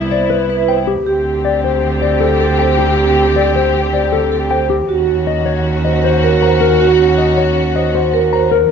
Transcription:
Already playing: C2 B3 E4
0.11 C5 D5
0.30 B4
0.50 B4
0.68 C5 G5
0.87 G4
1.06 D2 C4 G4
1.45 D5
1.64 C5
2.02 C5 D5
2.21 A4
2.40 A4
2.59 C5 G5
2.79 G4
2.98 G4
3.36 D5
3.56 C5
3.94 C5 D5
4.12 A4
4.32 A4
4.51 C5 G5
4.70 G4
4.89 D#2 C#4 F#4
5.27 D#5
5.46 C#5
5.85 C5 D#5
6.04 C5
6.23 A#4
6.42 C5 A#5
6.61 A#4
6.80 F#4
7.18 D#5
7.38 C#5
7.76 C5 D#5
7.95 C5
8.13 A#4
8.33 C5 A#5
8.52 A#4

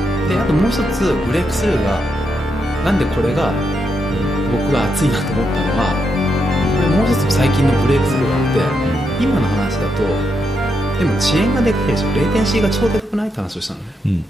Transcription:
Already playing: G1 G2
0.04 D5
0.16 A#4
0.28 C1 C2 D#5
0.40 A#4
0.52 G2
0.64 G5
0.76 A#3 F5
0.88 G5
1.00 D#5
1.12 A#4
1.25 D1 D2 D5
1.38 A4
1.51 A2
1.58 D4
1.63 F#5
1.75 A3 D#5
1.87 F#5
1.92 D4
2.00 D5
2.12 A4
2.26 A2 D5
2.38 A4
2.50 A2
2.58 D4
2.63 F#5
2.74 A3 D#5
2.87 F#5
2.91 D4
2.99 D5
3.12 A4
3.23 G1 G2 D5
3.36 A#4
3.48 D3
3.57 D4
3.61 G5
3.73 A#3 F5
3.86 G5
3.90 D4
3.99 D5
4.10 A#4
4.22 D3 D5
4.35 A#4
4.46 D3
4.55 D4
4.59 G5
4.70 A#3 F5
4.83 D4 G5
4.95 D5
5.08 A#4
5.20 F#1 F#2 D5
5.32 C5
5.44 F#3
5.52 D4 A5
5.67 C4 G5
5.80 D4 A5
5.92 D5
6.03 C5
6.15 F#1 F#2 D5
6.28 D4 C5
6.39 F#3
6.47 C4 A5
6.63 F#3 G5
6.76 A5
6.80 D4
6.87 D5
7.00 C5
7.11 G1 G2 D5
7.24 A#4
7.36 D3
7.43 D4
7.48 G5
7.60 A#3 F5
7.72 D4 G5
7.84 D5
7.96 A#4
8.08 C2 C3 D#5
8.21 C4 C5
8.33 G3
8.45 G5
8.56 D2 D3 D#5
8.69 C4 C5
8.81 A3
8.94 F#5
9.05 G1 G2 D5
9.18 A#4
9.31 D3
9.40 D4
9.44 G5
9.56 A#3 F5
9.69 G5
9.73 D4
9.82 D5
9.94 A#4
10.06 D3 D5
10.19 A#4
10.32 D3
10.40 D4 G5
10.56 A#3 F5
10.68 D4 G5
10.81 D5
10.94 A#4
11.06 G1 G2 G5
11.19 D4
11.23 D5
11.31 B3
11.40 D4 C5
11.55 D5
11.72 B4
11.88 D4 G5
12.04 D3 D5
12.17 D4 B4
12.28 B3
12.36 A4
12.41 D4
12.53 D5
12.69 B4
12.85 G5
12.89 D4

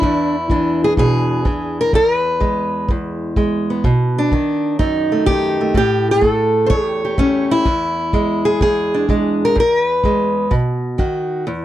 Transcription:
Already playing: E3 D4 E4
0.02 E2, kick
0.50 E3 D4, kick
0.84 G#4
0.97 B2 G#4, kick
1.45 E3, kick
1.81 A#4
1.93 E2 A#4, kick
2.15 B4
2.40 G#3, kick
2.89 E2, kick
3.36 G#3, kick
3.70 B3
3.84 B2, kick
4.18 D4
4.32 D#3, kick
4.79 F#2 D#4, kick
5.12 A3
5.26 D#3 G4, kick
5.61 A3
5.74 A2 G4, kick
6.11 G#4
6.21 A3, kick
6.31 A4
6.66 C5 C#5, kick
6.72 E2 G#4
6.87 G4
7.05 G4
7.18 A3 C#4, kick
7.51 E4
7.65 E2, kick
8.13 G#3, kick
8.45 G#4
8.61 E2 G#4, kick
8.94 D4
9.09 G#3, kick
9.45 A#4
9.55 E2, kick
9.60 A#4
9.80 B4
10.04 G#3, kick
10.51 B2, kick
10.98 D#3 F#4, kick
11.47 E2

